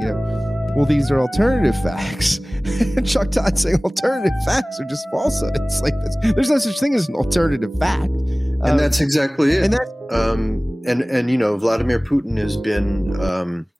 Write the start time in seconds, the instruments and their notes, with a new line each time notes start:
0.02 analog synth bass A1, reed electric piano A3 E4 F#4 G4, soft synth lead E5, muted conga, low conga
0.06 reed electric piano B4 C#5
0.35 high conga
0.68 muted conga, high conga
0.87 high conga
1.01 soft synth lead F#5, muted conga, low conga
1.33 analog synth bass G1, reed electric piano F#3 G3 D4 A4, soft synth lead G5, muted conga
1.37 reed electric piano A#4
1.43 reed electric piano B4
1.65 muted conga, high conga
1.98 analog synth bass A1, muted conga, high conga
2.19 analog synth bass A1
2.31 muted conga, high conga, low conga
2.52 analog synth bass F#1
2.63 analog synth bass G1, reed electric piano F#3 G3 D4 E4 A4
2.67 reed electric piano B4
3.97 soft synth lead G5
4.29 analog synth bass A1
4.62 soft synth lead E5
5.25 analog synth bass G1, reed electric piano G3 D4 E4 F#4 A4
5.29 reed electric piano C5
5.35 reed electric piano D5
6.25 soft synth lead D5
7.21 analog synth bass G1, reed electric piano G3 D4 F4 G#4 B4
7.41 analog synth bass G#1
7.74 analog synth bass B1
7.85 analog synth bass C2, reed electric piano C3 C4 D#4 E4 G#4
7.89 reed electric piano A#4
9.49 analog synth bass C2, reed electric piano E5
9.69 reed electric piano D#5
9.82 reed electric piano C5
10.01 reed electric piano G#4
10.12 analog synth bass F1, reed electric piano F3 C4 E4 G4 A4
11.78 analog synth bass F1
12.11 analog synth bass G1
12.30 analog synth bass G1
12.42 analog synth bass G#1, reed electric piano G#3 D#4 F4 G4 A#4 C5
12.76 analog synth bass A#1
12.95 analog synth bass G#1
13.06 analog synth bass G1, reed electric piano G3 D4 E4 F#4 A4
13.11 reed electric piano B4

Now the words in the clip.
you know, well, these are alternative facts. and Chuck Todd saying alternative facts are just false. It's like there's no such thing as an alternative fact. Um, and that's exactly it. And that's um, and and you know, Vladimir Putin has been um,